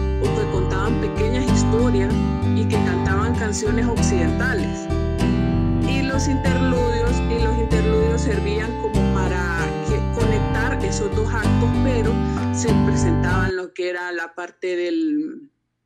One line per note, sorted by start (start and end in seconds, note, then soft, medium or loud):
0.00 0.22 C2 loud
0.00 0.24 G3 soft
0.00 0.23 D4 soft
0.00 0.22 G4 medium
0.22 0.48 G1 medium
0.22 0.85 C3 medium
0.22 0.84 D#3 loud
0.22 0.86 G3 medium
0.22 0.86 D4 medium
0.22 0.88 G4 medium
0.54 1.05 F1 loud
0.85 1.16 D#3 medium
0.85 1.17 G3 medium
0.85 1.16 D4 medium
0.85 1.15 G4 medium
1.16 1.42 F1 medium
1.16 1.47 G3 soft
1.16 1.48 D4 soft
1.16 1.47 G4 medium
1.47 1.73 G1 loud
1.47 1.78 G2 medium
1.47 1.79 D3 medium
1.47 1.79 G3 medium
1.47 1.79 B3 loud
1.47 1.79 D4 loud
1.47 1.78 G4 loud
1.78 2.04 G1 loud
1.78 2.10 B3 medium
1.78 2.10 D4 medium
1.78 2.10 G4 medium
1.83 2.09 G3 medium
2.10 2.35 D2 medium
2.10 2.41 G3 medium
2.10 2.41 B3 medium
2.10 2.41 D4 medium
2.10 2.41 G4 medium
2.42 2.73 G2 medium
2.42 2.72 G3 soft
2.42 2.72 B3 soft
2.42 2.72 D4 medium
2.42 2.72 G4 medium
2.72 2.98 D2 loud
2.72 3.34 G2 loud
2.72 3.34 D3 medium
2.72 3.34 G3 medium
2.72 3.35 B3 loud
2.72 3.34 D4 loud
2.72 3.37 G4 loud
3.05 3.55 E2 medium
3.34 3.65 G3 medium
3.34 3.65 B3 medium
3.34 3.65 D4 medium
3.34 3.64 G4 medium
3.65 3.91 F1 medium
3.65 3.96 G3 soft
3.65 3.97 B3 medium
3.65 3.97 D4 soft
3.65 3.96 G4 medium
3.96 4.71 E1 loud
3.96 4.27 E2 medium
3.96 4.27 B2 medium
3.96 4.28 E3 medium
3.96 4.28 G3 medium
3.96 4.27 E4 medium
3.96 4.26 G4 loud
4.27 4.57 E3 soft
4.27 4.58 G3 medium
4.27 4.59 E4 medium
4.27 4.58 G4 medium
4.58 4.89 E3 medium
4.58 4.90 G3 medium
4.58 4.89 E4 medium
4.58 4.89 G4 medium
4.90 5.15 E1 loud
4.90 5.19 E3 soft
4.90 5.19 G3 medium
4.90 5.19 E4 medium
4.90 5.19 G4 medium
5.18 5.46 B1 loud
5.18 5.82 E2 medium
5.18 5.82 B2 medium
5.18 5.80 E3 loud
5.18 5.82 G3 loud
5.18 5.83 E4 medium
5.18 5.83 G4 loud
5.52 6.03 G1 medium
5.82 6.13 E3 medium
5.82 6.14 G3 medium
5.82 6.14 E4 medium
5.82 6.13 G4 medium
6.13 6.39 F1 loud
6.13 6.44 C4 soft
6.13 6.45 D4 soft
6.13 6.45 A4 medium
6.45 6.70 F1 loud
6.45 6.76 F3 medium
6.45 6.76 C4 medium
6.45 6.76 D4 medium
6.45 6.75 A4 loud
6.76 7.07 F1 loud
6.76 7.07 C4 medium
6.76 7.08 D4 medium
6.76 7.07 A4 medium
7.07 7.33 C2 medium
7.07 7.38 F3 medium
7.07 7.39 C4 medium
7.07 7.39 D4 medium
7.07 7.37 A4 medium
7.38 7.64 B1 medium
7.38 7.70 C4 soft
7.38 7.70 D4 medium
7.38 7.70 A4 medium
7.70 7.96 C2 loud
7.70 8.30 F3 medium
7.70 8.33 C4 medium
7.70 8.34 D4 loud
7.70 8.33 A4 loud
8.01 8.64 D2 medium
8.32 8.63 F3 medium
8.32 8.64 C4 medium
8.32 8.63 D4 medium
8.32 8.62 A4 medium
8.63 8.89 B1 loud
8.63 8.94 C4 soft
8.63 8.95 D4 medium
8.63 8.94 A4 medium
8.94 9.70 C2 loud
8.94 9.25 C3 medium
8.94 9.26 D#3 medium
8.94 9.26 G3 loud
8.94 9.26 D4 loud
8.94 9.25 G4 loud
9.26 9.58 G3 soft
9.26 9.58 D4 medium
9.26 9.57 G4 medium
9.58 9.88 D#3 medium
9.58 9.89 G3 medium
9.58 9.90 D4 medium
9.58 9.88 G4 medium
9.88 10.13 C2 loud
9.88 10.20 D4 soft
9.88 10.19 G4 medium
9.92 10.20 G3 soft
10.19 10.44 G1 loud
10.19 10.82 C3 medium
10.19 10.79 D#3 medium
10.19 10.81 G3 medium
10.19 10.82 D4 loud
10.19 10.83 G4 medium
10.50 11.01 F1 medium
10.80 11.12 D#3 medium
10.80 11.12 G3 medium
10.80 11.13 D4 medium
10.80 11.11 G4 medium
11.12 11.38 F1 loud
11.12 11.42 G3 soft
11.12 11.43 D4 medium
11.12 11.43 G4 medium
11.42 11.69 G1 loud
11.42 11.74 G2 medium
11.42 11.75 D3 medium
11.42 11.75 G3 medium
11.42 11.74 B3 loud
11.42 11.73 D4 loud
11.42 11.73 G4 loud
11.74 12.07 G1 medium
11.74 12.03 G3 medium
11.74 12.04 B3 medium
11.74 12.05 D4 medium
11.74 12.05 G4 medium
12.04 12.37 D2 medium
12.04 12.36 G3 medium
12.04 12.37 B3 medium
12.04 12.37 D4 medium
12.04 12.36 G4 medium
12.37 12.62 G2 medium
12.37 12.67 G3 soft
12.37 12.68 B3 soft
12.37 12.68 D4 medium
12.37 12.68 G4 medium
12.68 13.01 D2 medium
12.68 13.30 G2 medium
12.68 13.31 D3 medium
12.68 13.29 G3 medium
12.68 13.30 B3 loud
12.68 13.30 D4 loud
12.68 13.32 G4 loud
12.99 13.25 G1 medium
13.29 13.45 A1 medium
13.29 13.50 G3 medium
13.29 13.50 B3 medium
13.29 13.50 D4 medium
13.29 13.50 G4 medium